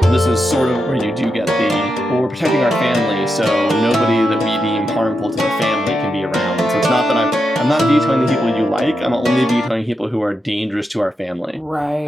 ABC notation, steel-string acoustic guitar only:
X:1
M:4/4
L:1/8
Q:1/4=124
K:none
V:1 name="Steel-string acoustic guitar"
_B,,2 [_B,DF]2 F,,2 [B,DF]2 | G,,2 [G,_B,D]2 D,2 [G,B,D]2 | A,,2 [E,A,^C]2 E,,2 [E,A,C]2 | D,2 [A,DF]2 A,,2 [A,DF]2 |
_B,,2 [F,_B,D]2 F,,2 [B,DF]2 |]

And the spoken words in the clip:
So this is sort of where you do get the well, we're protecting our family, so nobody that we deem harmful to the family can be around. So it's not that I'm I'm not vetoing the people you like. I'm only vetoing people who are dangerous to our family Right.